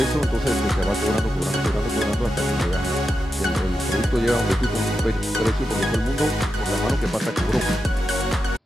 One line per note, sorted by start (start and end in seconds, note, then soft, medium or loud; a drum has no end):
0.00 0.21 B1 loud
0.00 0.12 B3 medium
0.00 0.19 B3 medium
0.00 0.12 D#4 medium
0.00 0.19 D#4 medium
0.00 0.12 F#4 medium
0.00 0.12 D#5 medium
0.00 0.12 G#5 medium
0.00 0.12 G#6 medium
0.11 closed hi-hat soft
0.23 0.44 C#2 loud
0.23 4.00 C#3 medium
0.23 0.43 G#3 medium
0.23 0.43 C#4 medium
0.23 4.00 C#4 medium
0.23 0.43 F#4 medium
0.23 5.90 F#4 medium
0.23 4.00 G#4 loud
0.23 0.43 C#5 medium
0.23 0.43 F#5 loud
0.23 0.43 F#6 loud
0.23 kick loud
0.23 closed hi-hat medium
0.35 closed hi-hat soft
0.47 0.80 C#2 loud
0.47 0.80 G#3 medium
0.47 0.80 C#4 medium
0.47 0.80 F#4 medium
0.47 0.80 C#5 medium
0.47 0.80 F#5 medium
0.47 0.80 F#6 medium
0.47 open hi-hat loud
0.59 closed hi-hat medium
0.70 kick loud
0.70 clap loud
0.70 closed hi-hat medium
0.82 1.16 C#2 medium
0.82 1.15 G#3 medium
0.82 1.15 C#4 medium
0.82 1.15 F#4 medium
0.82 1.15 C#5 medium
0.82 1.15 F#5 loud
0.82 1.15 F#6 loud
0.82 closed hi-hat soft
0.94 open hi-hat medium
1.06 closed hi-hat soft
1.18 1.52 C#2 loud
1.18 1.31 G#3 medium
1.18 1.31 C#4 medium
1.18 1.31 F#4 medium
1.18 1.31 C#5 medium
1.18 1.31 F#5 loud
1.18 1.31 F#6 loud
1.18 kick loud
1.18 closed hi-hat medium
1.42 open hi-hat loud
1.54 1.99 C#2 loud
1.54 1.99 G#3 loud
1.54 1.99 C#4 medium
1.54 1.99 F#4 medium
1.54 1.99 C#5 medium
1.54 1.99 F#5 loud
1.54 1.99 F#6 loud
1.54 closed hi-hat medium
1.66 kick loud
1.66 clap loud
1.66 closed hi-hat medium
1.90 open hi-hat medium
2.01 2.11 C#2 medium
2.01 2.11 G#3 medium
2.01 2.11 C#4 medium
2.01 2.11 F#4 medium
2.01 2.11 C#5 medium
2.01 2.11 G#5 medium
2.01 2.11 G#6 medium
2.01 closed hi-hat medium
2.13 2.35 C#2 loud
2.13 2.34 G#3 medium
2.13 2.34 C#4 medium
2.13 2.34 F#4 medium
2.13 2.34 C#5 medium
2.13 2.34 F#5 loud
2.13 2.34 F#6 loud
2.13 kick loud
2.13 closed hi-hat medium
2.25 closed hi-hat soft
2.37 2.71 C#2 loud
2.37 2.70 G#3 medium
2.37 2.70 C#4 medium
2.37 2.70 F#4 medium
2.37 2.70 C#5 medium
2.37 2.70 F#5 medium
2.37 2.70 F#6 medium
2.37 open hi-hat loud
2.49 closed hi-hat medium
2.61 kick loud
2.61 clap loud
2.61 closed hi-hat medium
2.73 3.06 C#2 medium
2.73 3.06 G#3 medium
2.73 3.06 C#4 medium
2.73 3.06 F#4 medium
2.73 3.06 C#5 medium
2.73 3.06 F#5 loud
2.73 3.06 F#6 loud
2.73 closed hi-hat soft
2.85 open hi-hat medium
2.97 closed hi-hat medium
3.08 3.42 C#2 loud
3.08 3.22 G#3 medium
3.08 3.22 C#4 medium
3.08 3.22 F#4 medium
3.08 3.22 C#5 medium
3.08 3.22 F#5 loud
3.08 3.22 F#6 loud
3.08 kick loud
3.08 closed hi-hat medium
3.32 open hi-hat loud
3.44 3.90 C#2 loud
3.44 3.89 G#3 loud
3.44 3.89 C#4 medium
3.44 3.89 F#4 medium
3.44 3.89 C#5 medium
3.44 3.89 F#5 loud
3.44 3.89 F#6 loud
3.44 closed hi-hat medium
3.56 kick loud
3.56 clap loud
3.56 closed hi-hat medium
3.80 open hi-hat medium
3.92 4.01 C#2 medium
3.92 4.01 G#3 medium
3.92 4.01 C#4 medium
3.92 4.01 F#4 medium
3.92 4.01 C#5 medium
3.92 4.01 G#5 medium
3.92 4.01 G#6 medium
3.92 closed hi-hat medium
4.04 4.25 G#1 medium
4.04 4.24 G#3 medium
4.04 7.81 G#3 medium
4.04 4.24 D#4 medium
4.04 7.81 D#4 medium
4.04 4.24 F#4 medium
4.04 4.24 B4 medium
4.04 7.81 B4 loud
4.04 4.24 F#5 loud
4.04 4.24 F#6 loud
4.04 kick loud
4.04 closed hi-hat medium
4.16 closed hi-hat soft
4.27 4.61 G#1 loud
4.27 4.60 G#3 medium
4.27 4.60 D#4 medium
4.27 4.60 F#4 medium
4.27 4.60 B4 medium
4.27 4.60 F#5 medium
4.27 4.61 F#6 medium
4.27 open hi-hat loud
4.39 closed hi-hat medium
4.51 kick loud
4.51 clap loud
4.51 closed hi-hat medium
4.63 4.97 G#1 loud
4.63 4.96 G#3 loud
4.63 4.96 D#4 medium
4.63 4.96 F#4 medium
4.63 4.96 B4 medium
4.63 4.96 F#5 loud
4.63 4.96 F#6 loud
4.63 closed hi-hat soft
4.75 open hi-hat medium
4.87 closed hi-hat medium
4.99 5.33 G#1 loud
4.99 5.12 G#3 medium
4.99 5.12 D#4 medium
4.99 5.12 F#4 medium
4.99 5.12 B4 medium
4.99 5.12 F#5 loud
4.99 5.12 F#6 loud
4.99 kick loud
4.99 closed hi-hat medium
5.23 open hi-hat loud
5.35 5.80 G#1 loud
5.35 5.80 G#3 medium
5.35 5.80 D#4 medium
5.35 5.80 F#4 medium
5.35 5.80 B4 medium
5.35 5.80 F#5 loud
5.35 5.80 F#6 loud
5.35 closed hi-hat medium
5.47 kick loud
5.47 clap loud
5.47 closed hi-hat medium
5.70 open hi-hat medium
5.82 5.92 G#1 medium
5.82 5.92 G#3 medium
5.82 5.92 D#4 medium
5.82 5.92 F#4 medium
5.82 5.92 B4 medium
5.82 5.92 G#5 medium
5.82 5.92 G#6 medium
5.82 closed hi-hat medium
5.94 6.16 G#1 loud
5.94 6.15 G#3 medium
5.94 6.15 D#4 medium
5.94 6.15 F#4 medium
5.94 6.15 B4 medium
5.94 6.15 F#5 loud
5.94 6.15 F#6 loud
5.94 kick loud
5.94 closed hi-hat medium
6.06 closed hi-hat soft
6.18 6.52 G#1 loud
6.18 6.51 G#3 medium
6.18 6.51 D#4 medium
6.18 6.51 F#4 medium
6.18 6.51 B4 medium
6.18 6.51 F#5 medium
6.18 6.51 F#6 medium
6.18 open hi-hat loud
6.30 closed hi-hat medium
6.42 kick loud
6.42 clap loud
6.42 closed hi-hat medium
6.54 6.87 G#1 medium
6.54 6.87 G#3 medium
6.54 6.87 D#4 medium
6.54 6.87 F#4 medium
6.54 6.87 B4 medium
6.54 6.87 F#5 loud
6.54 6.87 F#6 loud
6.54 closed hi-hat soft
6.66 open hi-hat medium
6.78 closed hi-hat medium
6.90 7.00 G#1 loud
6.90 7.03 G#3 medium
6.90 7.03 D#4 medium
6.90 7.03 F#4 medium
6.90 7.03 B4 medium
6.90 7.03 F#5 loud
6.90 7.03 F#6 loud
6.90 kick loud
6.90 snare medium
6.90 closed hi-hat medium
7.01 closed hi-hat soft
7.06 snare medium
7.13 open hi-hat loud
7.21 snare medium
7.25 closed hi-hat medium
7.37 7.59 G#2 loud
7.37 7.58 G#3 loud
7.37 7.58 D#4 medium
7.37 7.58 F#4 medium
7.37 7.58 B4 medium
7.37 7.58 G#5 loud
7.37 7.58 G#6 loud
7.37 kick loud
7.37 snare medium
7.37 clap loud
7.37 closed hi-hat medium
7.49 snare loud
7.49 closed hi-hat soft
7.61 7.83 G#1 loud
7.61 7.74 G#3 medium
7.61 7.74 D#4 medium
7.61 7.74 F#4 medium
7.61 7.74 B4 medium
7.61 7.74 G#5 medium
7.61 7.74 G#6 medium
7.61 open hi-hat loud
7.69 snare loud
7.69 closed hi-hat medium
7.85 8.06 F#1 loud
7.85 8.05 A#3 medium
7.85 8.57 A#3 medium
7.85 8.05 C#4 medium
7.85 8.57 C#4 medium
7.85 8.05 F#4 medium
7.85 8.57 F#4 loud
7.85 8.05 C#5 medium
7.85 8.05 F#5 loud
7.85 8.05 F#6 loud
7.85 kick loud
7.85 closed hi-hat medium
7.97 closed hi-hat soft
8.09 8.42 F#1 loud
8.09 8.42 A#3 medium
8.09 8.42 C#4 medium
8.09 8.42 F#4 medium
8.09 8.42 C#5 medium
8.09 8.42 F#5 medium
8.09 8.42 F#6 medium
8.09 open hi-hat loud
8.21 closed hi-hat medium
8.32 kick loud
8.32 clap loud
8.32 closed hi-hat medium
8.44 8.57 F#1 medium
8.44 8.57 A#3 medium
8.44 8.57 C#4 medium
8.44 8.57 F#4 medium
8.44 8.57 C#5 medium
8.44 8.57 F#5 loud
8.44 8.57 F#6 loud
8.44 closed hi-hat soft